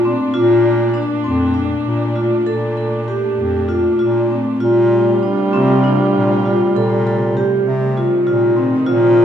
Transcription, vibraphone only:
0.05 C4
0.34 F4
0.94 D4
1.24 C4
1.54 D4
2.16 F4
2.47 A4
2.77 A4
3.08 G4
3.69 F4
3.99 F4
4.30 C4
4.60 F4
5.23 D4
5.53 C4
5.84 D4
6.45 F4
6.76 A4
7.07 A4
7.37 G4
7.97 F4
8.27 F4
8.57 C4
8.86 F4

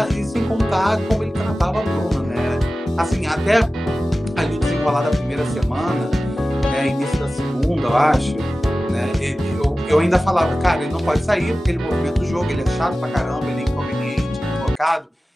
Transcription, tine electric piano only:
Already playing: B3 C#4 E4 G#4 C#5
0.59 A3 E4 F#4 G#4 C#5
1.85 A3 E4 F#4 G#4 C#5
2.36 B3 E4 F#4 G#4 D5
3.86 B3 E4 F#4 G#4 D5
4.61 B3 D4 F#4 A4 C5
4.69 D5
5.87 B3 D4 F#4 A4 C#5
6.37 B3 C#4 E4 G#4 C#5
7.88 B3 C#4 E4 G#4 C#5
8.63 A3 E4 F#4 G#4 C#5
9.89 E5
10.14 F#5
10.39 B3 E4 F#4 G#4 D5
11.90 B3 E4 F#4 G#4 D5
12.65 B3 D4 F#4 A4 C#5
13.16 B3 D4 F#4 A4 C#5
14.67 B3 D4 F#4 A4 C#5

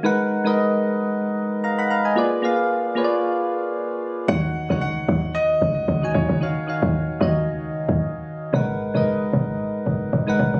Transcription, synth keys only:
0.03 G#3 D#4 A#4 B4 F#5
0.44 G#3 D#4 A#4 B4 D#5
1.64 F5 A#5
1.79 F#5 B5
1.90 F5 A#5
2.05 D#5 G#5
2.16 A#3 F4 G#4 B4 D5
2.42 A#3 F4 G#4 B4 F5
2.95 A#3 F4 G#4 B4 C#5
3.04 D5
4.28 D#3 D#4 F#4 C#5 F#5
4.69 D#3 D#4 F#4 C#5 F#5
6.02 D#3 D#4 F#4 C#5 G#5
6.40 D#3 D#4 F#4 C#5 F5
6.67 D#3 D#4 F#4 C#5 F5
7.20 D#3 D#4 F#4 C#5 D#5
8.53 G#3 D#4 A#4 B4 F#5
8.94 G#3 D#4 A#4 B4 D#5
10.27 G#3 D#4 A#4 B4 F#5

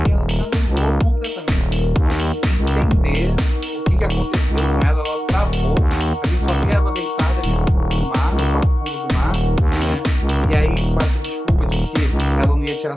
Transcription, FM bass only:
0.05 D#1
0.67 C#2
1.48 D#1
1.96 D#2
2.58 C#2
2.91 D#1
3.86 D#1
4.48 C#2
5.29 D#1
5.77 D#2
6.39 C#2
7.43 D#1
7.67 D#1
8.29 C#2
9.10 D#1
9.58 D#2
10.20 C#2
10.53 D#1
11.48 D#1
12.10 C#2

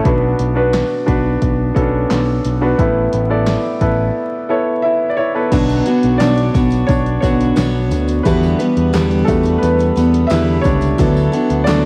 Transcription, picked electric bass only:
0.05 B1
0.39 B1
1.08 B1
1.42 B1
1.76 B1
2.11 B1
2.45 B1
2.79 A1
3.13 A1
3.81 A1
5.52 B1
6.04 B1
6.21 B1
6.55 B1
6.89 B1
7.23 B1
7.57 B1
7.92 D2
8.26 E2
8.77 E2
8.94 E2
9.28 E2
9.63 E2
9.97 E2
10.31 E2
10.65 C#2
10.99 D2
11.50 D2
11.68 D2

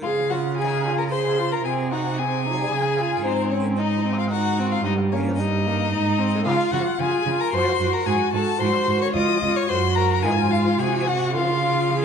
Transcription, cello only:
0.03 C#3
1.65 C3
2.72 C#3
3.25 G#2
4.85 G2
5.92 G#2
6.46 C#3
6.72 C#3
6.99 C#3
7.26 C#3
7.53 F#2
7.80 F#2
8.06 G#2
8.34 G#2
8.61 G#2
8.88 G#2
9.15 C#2
9.42 C#2
9.69 F#2
10.23 G#2
10.79 C3
11.35 C#3

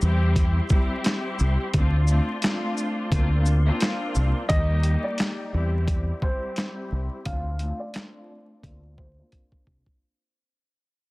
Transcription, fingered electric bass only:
0.02 E2
1.40 C2
1.74 D2
3.12 D2
4.16 C2
4.50 D#2
5.54 E2
6.92 C2
7.26 D2
8.64 D2
9.67 C2

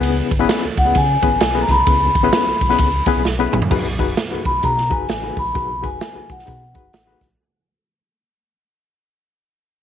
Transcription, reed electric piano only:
Already playing: C#3 B3 C#4 E4 G#4 B4
0.39 B3 C#4 E4 G#4 B4
0.85 B3 C#4 E4 G#4 B4
1.22 B3 C#4 E4 G#4 B4
1.54 B3 C#4 E4 G#4 B4
1.69 C#3
1.86 B3 C#4 E4 G#4 B4
2.23 B3 C#4 E4 G#4 B4
2.69 B3 C#4 E4 G#4 B4
3.07 B3 C#4 E4 G#4 B4
3.39 B3 C#4 E4 G#4 B4
3.71 B2 D#4 F#4 G#4 B4
3.99 D#4 F#4 G#4 B4
4.31 D#4 F#4 G#4 B4
4.62 D#4 F#4 G#4 B4
4.90 D#4 F#4 G#4 B4
5.22 D#4 F#4 G#4 B4
5.54 B2 D#4 F#4 G#4 B4
5.82 D#4 F#4 G#4 B4
6.14 D#4 F#4 G#4 B4
6.46 D#4 F#4 G#4 B4
6.74 D#4 F#4 G#4 B4
7.06 D#4 F#4 G#4 B4

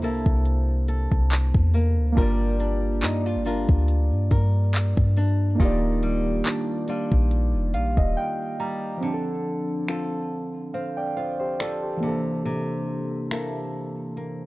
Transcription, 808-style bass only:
0.03 C2
0.26 C2
1.12 C2
1.55 E2
1.97 D2
2.17 G1
3.03 G2
3.36 G1
3.69 D2
4.11 G2
4.31 G2
4.97 G2
5.60 D#1
7.12 A#1
7.54 F1
7.74 A#1
7.97 D#1

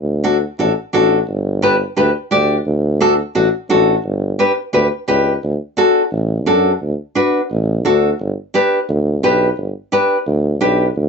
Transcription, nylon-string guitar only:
0.24 D4 F#4 A4
0.59 D4 F#4 A4
0.93 D4 F#4 A4
1.62 D4 G4 B4
1.97 D4 G4 B4
2.31 D4 G4 D5
3.00 D4 F#4 A4
3.35 D4 F#4 A4
3.70 D4 F#4 A4
4.39 D4 G4 B4
4.73 D4 G4 B4
5.08 D4 G4 B4
5.77 D4 F#4 A4
6.46 D4 F#4 A4
7.15 D4 F#4 B4
7.85 D4 F#4 A4
8.54 D4 G4 B4
9.23 D4 G4 B4
9.92 D4 G4 B4
10.61 D4 G4 B4

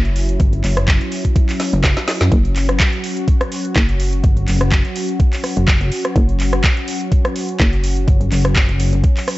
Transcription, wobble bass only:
0.40 G1
0.64 F#1
1.73 F#1
2.21 F#2
4.24 G1
4.48 F#1
5.57 F#1
8.08 G1
8.32 F#1
8.69 F#1

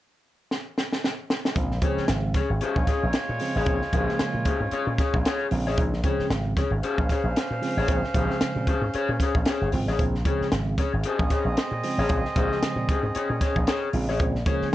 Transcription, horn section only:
2.61 G#3 F4 C#5
6.82 C#4 C5 F5
11.04 C4 G#4 D#5

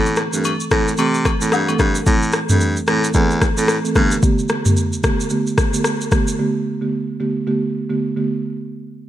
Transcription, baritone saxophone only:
Already playing: A2
0.33 G2
0.71 A2
0.98 C3
1.41 A2
1.52 G2
1.79 G2
2.07 A2
2.49 G2
2.88 A2
3.15 E2
3.57 A2
3.96 G2

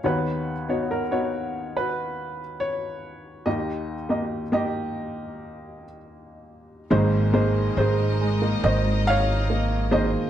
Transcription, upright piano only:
0.04 D#2 D#3 B3 D#4 F#4 B4 C#5
0.69 B3 D#4 F#4 C#5
0.91 A#4
1.11 B3 D#4 F#4 C#5
1.77 F#4 B4
2.60 C#5
3.46 D#2 D#3 A#3 D#4 G4 D#5
4.09 A#3 D#4 G4 D#5
4.52 A#3 D#4 G4 D#5
6.90 G#1 G#2 A#3 D#4 G#4 C5
7.33 A#3 D#4 G#4 C5
7.78 G#4 C5
8.64 C5 D#5
9.07 C#5 F5
9.91 A#3 D#4 G#4 C5 D#5

